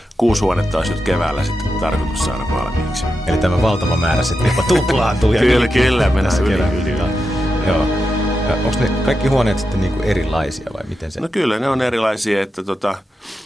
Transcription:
0.28 sub bass G#1, double bass section G#1, cello section G#2, analog synth bass G#2, viola section G#3 D#4, ambient pad G#3 B3 D#4 D#5, violin section B4 D#5, taiko
0.56 double bass section G#1, analog synth bass G#2, cello section G#2, viola section G#3 D#4, violin section B4 D#5
0.82 double bass section G#1, cello section G#2, analog synth bass G#2, trombone section D#3 G#3, viola section G#3 D#4, french horn section B3 D#4, grand piano B4 A#6, violin section B4 D#5
1.10 double bass section G#1, analog synth bass G#2, cello section G#2, viola section G#3 D#4, violin section B4 D#5 B5
1.37 double bass section G#1, analog synth bass G#2, cello section G#2, viola section G#3 D#4, violin section B4 D#5
1.64 double bass section G#1, analog synth bass G#2, cello section G#2, trombone section D#3 G#3, viola section G#3 D#4, french horn section B3 D#4, violin section B4 D#5
1.92 sub bass D#1, analog synth bass D#2, double bass section D#2, ambient pad A#2 F#3, cello section D#3, viola section F#3 D#4, violin section A#4 D#5 A#5, taiko
2.19 analog synth bass D#2, double bass section D#2, cello section D#3, viola section F#3 D#4, violin section A#4 D#5, grand piano C#6
2.47 analog synth bass D#2, double bass section D#2, cello section D#3, trombone section D#3 F#3, viola section F#3 D#4, french horn section A#3 D#4, violin section A#4 D#5
2.74 analog synth bass D#2, double bass section D#2, cello section D#3, viola section F#3 D#4, violin section A#4 D#5 F#5
3.02 analog synth bass D#2, double bass section D#2, cello section D#3, viola section F#3 D#4, violin section A#4 D#5
3.30 analog synth bass D#2, double bass section D#2, trombone section D#3 F#3, cello section D#3, viola section F#3 D#4, french horn section A#3 D#4, violin section A#4 D#5
3.57 sub bass B1, double bass section B1, analog synth bass B2, cello section B2, viola section F#3 D#4, ambient pad B3, violin section B4 D#5 D#6, taiko, riser
3.84 double bass section B1, cello section B2, analog synth bass B2, viola section F#3 D#4, violin section B4 D#5
4.12 double bass section B1, analog synth bass B2, cello section B2, trombone section D#3 F#3, viola section F#3 D#4, french horn section B3 D#4, violin section B4 D#5
4.39 double bass section B1, analog synth bass B2, cello section B2, viola section F#3 D#4, violin section B4 D#5 B5
4.66 double bass section B1, analog synth bass B2, cello section B2, viola section F#3 D#4, violin section B4 D#5
4.94 double bass section B1, analog synth bass B2, cello section B2, trombone section D#3 F#3, viola section F#3 D#4, french horn section B3 D#4, violin section B4 D#5 G#5
5.21 sub bass C2, analog synth bass C2, double bass section C2, cello section C3, viola section D#3 D#4, ambient pad G3 C4 D#4 D#5, violin section G4 D#5 G5, taiko
5.49 analog synth bass C2, double bass section C2, cello section C3, viola section D#3 D#4, violin section G4 D#5
5.76 analog synth bass C2, double bass section C2, cello section C3, trombone section D#3 G3, viola section D#3 D#4, french horn section C4 D#4, violin section G4 D#5, taiko mid
6.04 analog synth bass C2, double bass section C2, cello section C3, viola section D#3 D#4, violin section G4 D#5, taiko mid
6.32 analog synth bass C2, double bass section C2, cello section C3, viola section D#3 D#4, violin section G4 D#5, taiko high
6.59 analog synth bass C2, double bass section C2, cello section C3, viola section D#3 D#4, trombone section D#3 G3, french horn section C4 D#4, violin section G4 D#5, taiko low
6.86 sub bass G#1, double bass section G#1, cello section G#2, viola section D#3 D#4, trombone section D#3 G#3, ambient pad G#3 B3 D#4 D#5, french horn section B3 D#4, violin section B4 D#5 G#5, impact

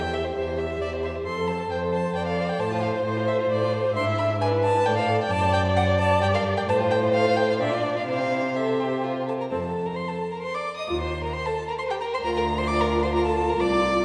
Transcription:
Already playing: cello E2, viola G4, violin G5
0.02 violin C5
0.13 violin E5
0.25 violin C5
0.36 cello E2, violin C5 E5
0.48 violin C5
0.58 violin E5
0.70 violin C5
0.81 cello E2, violin D5 E5
0.93 violin C5
1.03 violin C5 E5
1.16 violin C5
1.26 cello F2, viola A4, violin C5 C6
1.37 violin A4
1.48 violin C5 A5
1.60 violin A4
1.71 cello F2, viola C5, violin C5 G5
1.83 violin A4
1.93 violin C5 A5
2.06 violin A4
2.16 cello F2, violin C5 G5, viola D5
2.28 violin A4 F5
2.40 violin C5
2.49 violin A4 G5
2.60 cello A2, violin A4 A5, viola C5
2.71 violin F4
2.82 violin A4 F5
2.95 violin F4 C5
3.05 cello A2, violin A4 C5
3.17 violin F4
3.28 violin A4 E5
3.39 violin F4
3.50 cello A2, violin A4 D5
3.62 violin F4
3.73 violin A4 C5
3.84 violin F4
3.95 cello G#2, violin D4 C6, viola E5
4.07 violin E4
4.18 violin D4 B5
4.30 violin E4
4.41 violin D4 G#5, viola B4
4.52 violin E4
4.64 violin D4 A5
4.74 violin E4
4.85 cello A2, violin A4 G5, viola D5
4.97 violin C5 F5
5.07 violin A4
5.19 violin C5 G5
5.30 cello F#2, violin D5 A5
5.41 violin C5
5.53 violin D5 G5
5.64 violin C5
5.74 violin D5 F#5
5.86 violin C5
5.98 violin D5 A5
6.10 violin C5
6.21 cello G2, violin G4 G5
6.33 violin A#4 F5
6.45 violin G4
6.56 violin A#4 G5
6.67 cello A2, violin A4 A5, viola C5
6.79 violin F4
6.91 violin A4 G5
7.01 violin F4
7.14 violin A4 F5
7.25 violin F4
7.37 violin A4 G5
7.49 violin F4 F5
7.60 cello A#2, violin D4 E5, viola D5
7.71 violin F4 D5
7.83 violin D4
7.95 violin F4 F5
8.07 cello C3, violin E4 F5, viola C5
8.19 violin C4
8.31 violin E4
8.43 violin C4
8.56 violin A4 E5
8.80 violin G4
9.04 violin F4
9.27 violin A4 A5
9.38 violin A#4 A#5
9.50 cello F2, viola C4, violin A4 A5
9.62 violin A4 A5
9.86 violin A#4 A#5
9.96 violin C5 C6
10.08 violin A4 A5
10.31 violin A#4 A#5
10.42 violin C5 C6
10.55 violin D5 D6
10.77 violin D#5 D#6
10.87 cello D#2, viola F4
11.01 violin C5 C6
11.23 violin A#4 A#5
11.33 violin C5 C6
11.46 violin A4 A5
11.68 violin A#4 A#5
11.79 violin C5 C6
11.90 violin G4 G5
12.01 violin A#4 A#5
12.14 violin C5 C6
12.22 cello D2, viola F4, violin A#4 A#5
12.36 violin A#4 A#5
12.58 violin C5 C6
12.67 viola F4, violin D5 D6
12.80 violin A#4 A#5
13.03 violin C5 C6
13.13 viola F4, violin A#4 A#5
13.26 violin A4 A5
13.49 violin A#4 A#5
13.59 cello C2, viola F4, violin D5 D6

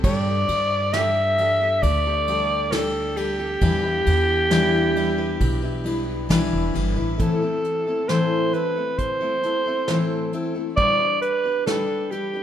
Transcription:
0.04 upright bass G2, steel-string acoustic guitar G3 D4 G4 A4, alto saxophone D5, kick, ride
0.28 steel-string acoustic guitar D4 G4 A4
0.49 upright bass G2, ride
0.93 steel-string acoustic guitar G3 D4 G4 A4, alto saxophone E5, snare, ride
1.38 steel-string acoustic guitar G3 D4 G4 A4, ride
1.61 steel-string acoustic guitar D4 G4 A4
1.82 upright bass D2, alto saxophone D5, kick, ride
2.06 steel-string acoustic guitar D4 G4 A4
2.28 steel-string acoustic guitar G3 D4 G4 A4, ride
2.72 steel-string acoustic guitar G3 D4 G4 A4, alto saxophone A4, snare, ride
3.16 steel-string acoustic guitar G3 D4 G4 A4, alto saxophone G4, ride
3.39 steel-string acoustic guitar D4 G4 A4
3.61 upright bass E2, steel-string acoustic guitar E3 G3 D4 E4 B4, kick, ride
3.84 steel-string acoustic guitar D4 E4 B4
4.06 upright bass E2, ride
4.50 steel-string acoustic guitar E3 G3 D4 E4 B4, snare, ride
4.96 steel-string acoustic guitar G3 D4 E4 B4, ride
5.18 steel-string acoustic guitar D4 E4 B4
5.41 upright bass B1, kick, ride
5.62 steel-string acoustic guitar D4 E4 B4
5.84 steel-string acoustic guitar G3 D4 E4 B4, ride
6.29 steel-string acoustic guitar E3 G3 D4 E4 B4, kick, snare, ride
6.53 upright bass E1
6.74 upright bass G1, steel-string acoustic guitar G3 D4 E4 B4, ride
6.96 upright bass A1, steel-string acoustic guitar D4 E4 B4
7.18 steel-string acoustic guitar A2 E3 A3 C4 E4 A4, alto saxophone A4, kick, closed hi-hat
7.41 steel-string acoustic guitar A3 C4 E4 A4
7.64 closed hi-hat
7.87 steel-string acoustic guitar A3 C4 E4 A4
8.09 steel-string acoustic guitar A2 E3 A3 C4 E4 A4, alto saxophone C5, snare, closed hi-hat
8.53 steel-string acoustic guitar A3 C4 E4 A4, alto saxophone B4, closed hi-hat
8.76 steel-string acoustic guitar A3 C4 E4 A4
8.98 alto saxophone C5, kick, closed hi-hat
9.21 steel-string acoustic guitar A3 C4 E4 A4
9.43 steel-string acoustic guitar A3 C4 E4 A4, closed hi-hat
9.66 steel-string acoustic guitar A3 C4 E4 A4
9.88 steel-string acoustic guitar A2 E3 A3 C4 E4 A4, snare, closed hi-hat
10.33 steel-string acoustic guitar A3 C4 E4 A4, closed hi-hat
10.54 steel-string acoustic guitar A3 C4 E4 A4
10.77 steel-string acoustic guitar G3 D4 G4 B4, alto saxophone D5, kick, closed hi-hat
10.99 steel-string acoustic guitar D4 G4 B4
11.22 alto saxophone B4, closed hi-hat
11.44 steel-string acoustic guitar D4 G4 B4
11.66 steel-string acoustic guitar G3 D4 G4 B4, alto saxophone A4, snare, closed hi-hat
12.11 steel-string acoustic guitar G3 D4 G4 B4, alto saxophone G4, closed hi-hat
12.33 steel-string acoustic guitar D4 G4 B4

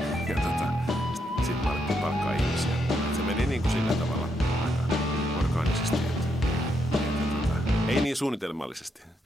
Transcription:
Already playing: distorted electric guitar D3 A3 D4
0.01 lead electric guitar D5
0.12 picked electric bass E1, distorted electric guitar E2 B2, lead electric guitar G5
0.27 lead electric guitar E5
0.37 picked electric bass E1, distorted electric guitar E2 B2 E3, lead electric guitar G#5, kick, open hi-hat
0.63 picked electric bass E1, distorted electric guitar E2 B2
0.88 picked electric bass E1, distorted electric guitar E2 B2, lead electric guitar B5, snare, open hi-hat
1.37 picked electric bass B1, distorted electric guitar B2 F#3 B3, kick, open hi-hat
1.63 picked electric bass D2, distorted electric guitar D3 A3 D4, lead electric guitar G#5, kick
1.88 picked electric bass G1, distorted electric guitar G2 D3 G3, lead electric guitar F#5, snare, open hi-hat
2.12 lead electric guitar G#5
2.39 picked electric bass E1, distorted electric guitar E2 B2 E3, kick, crash
2.64 picked electric bass E1, distorted electric guitar E2 B2, open hi-hat
2.89 picked electric bass D2, distorted electric guitar D3 A3 D4, snare, open hi-hat
3.14 open hi-hat
3.39 picked electric bass E1, distorted electric guitar E2 B2, kick, open hi-hat
3.64 picked electric bass A1, distorted electric guitar A2 E3 A3, kick, open hi-hat
3.89 picked electric bass E1, distorted electric guitar E2 B2, snare, open hi-hat
4.03 snare
4.14 picked electric bass E1, distorted electric guitar E2 B2, open hi-hat
4.40 picked electric bass E1, distorted electric guitar E2 B2 E3, kick, open hi-hat
4.64 picked electric bass E1, distorted electric guitar E2 B2, open hi-hat
4.89 picked electric bass D2, distorted electric guitar D3 A3 D4, snare, open hi-hat
5.16 open hi-hat
5.39 picked electric bass E1, distorted electric guitar E2 B2, kick, open hi-hat
5.65 picked electric bass A1, distorted electric guitar A2 E3 A3, kick, open hi-hat
5.91 picked electric bass E1, distorted electric guitar E2 B2, snare, open hi-hat
6.06 snare
6.16 picked electric bass E1, distorted electric guitar E2 B2, open hi-hat
6.42 picked electric bass E1, distorted electric guitar E2 B2 E3, kick, open hi-hat
6.68 picked electric bass E1, distorted electric guitar E2 B2, open hi-hat
6.91 picked electric bass D2, distorted electric guitar D3 A3 D4, snare, open hi-hat
7.20 snare, open hi-hat
7.42 picked electric bass E1, distorted electric guitar E2 B2, kick, open hi-hat
7.66 picked electric bass A1, distorted electric guitar A2 E3 A3, kick, open hi-hat
7.93 picked electric bass D2, distorted electric guitar D3 A3 D4, snare, open hi-hat

